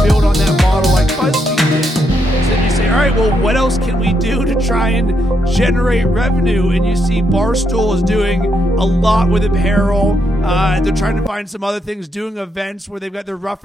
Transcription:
Already playing: F1 D#3 A#3 F4 G4
0.09 D#3 G5, kick, closed hi-hat, mid tom, tambourine
0.22 D#4, tambourine
0.34 F1 D#3 D#4, open hi-hat, tambourine
0.47 D#4 F4, closed hi-hat, mid tom, tambourine
0.59 D#3 C5, kick, clap, closed hi-hat, tambourine
0.72 G1 G4 D#5, tambourine
0.84 D#3 G5, open hi-hat, mid tom, tambourine
0.96 D#3 D#4, closed hi-hat, tambourine
1.09 D#4, clap, closed hi-hat, tambourine
1.21 D#3 D#4, mid tom, tambourine
1.34 D#3 C5, open hi-hat, tambourine
1.46 D#5, open hi-hat, tambourine
1.58 D#3 G5, clap, closed hi-hat, mid tom, tambourine
1.71 D#3 D#4, tambourine
1.83 D#4, open hi-hat, tambourine
1.96 D#3 D#4, closed hi-hat, mid tom, tambourine
2.08 F1 G#2 F3 G3 C4 F4 G4, crash, downlifter
2.20 F3 F4
2.33 F3 C5
2.45 C4 F5
2.57 F3 G5
2.70 F3 F4
2.82 C4 F4
2.95 F3 F4
3.07 F3 C5
3.20 F3 F5
3.32 G#2 F3 G3 A#3 G5
3.44 F3 F4
3.57 F4
3.69 F3 F4
3.82 C5
3.94 F3 F5
4.06 G#2 F3 G3 G5
4.19 F4
4.31 F3 F4
4.44 C#4 F4
4.56 F3 C5
4.68 F4 F5
4.81 F3 G5
4.93 F3 F4
5.06 F4
5.18 F3 F4
5.30 F3 C5
5.43 F5
5.55 G#2 F3 G3 G5
5.68 F3 F4
5.80 F4
5.93 F3 F4
6.05 G#2 F3 G3 F4 C5
6.17 F3 F5
6.30 F3 G5
6.42 F4
6.54 F3 F4
6.67 F3 F4
6.79 F4 C5
6.92 F3 F5
7.04 F3 G5
7.16 F3 F4
7.29 G#2 F3 G3 D#4 F4
7.41 F3 F4
7.54 C5
7.66 F3 F5
7.78 G5
7.91 F3 F4
8.03 G#2 F3 G3 F4
8.16 F4
8.28 F3 C5
8.40 G4 F5
8.53 F3 G5
8.65 F4 A#4
8.77 F3 F4
8.90 F3 F4
9.02 C5
9.15 F3 F5
9.27 F3 F4
9.39 C5
9.52 F3 G4
9.64 F3 F4
9.77 G#2 F3 G3 C5
9.89 F3 G#4
10.01 F1 C3 D#3 G3 A#3 D#4 F4 G5
10.14 D#3 D#4
10.26 D#3 D#4
10.38 D#4
10.51 D#3 C5
10.63 D#3 D#5
10.76 D#4 G5
10.88 D#3 D#4
11.00 D#3 D#4
11.13 D#3 D#4

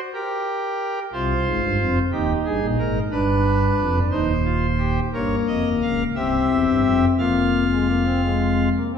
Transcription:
0.14 G4 A#4
1.13 C2 C3 F4 C5
1.46 G#1 G#2
1.62 G1 G2
1.77 F1 F2
2.12 D#1 D#2 D#4 G4
2.45 G1 G2 G#4
2.62 A#1 A#2
2.79 G#1 G#2 A#4
3.11 G1 G2 D4 B4
3.79 F1 F2
4.11 D#1 D#2 D#4 C5
4.45 F4
4.78 G4
5.13 G1 G2 A#3 A#4 C#5
5.47 F1 F2 D#5
5.65 D#1 D#2
5.82 C#1 C#2 F5
6.16 C1 C2 C4 G4 E5
6.50 E1 E2
6.67 G1 G2
6.84 F1 F2
7.18 F1 F2 A#3 F4 F5
7.71 G#3
7.89 A#3
8.05 C4
8.23 G#3
8.76 A#3
8.94 C4

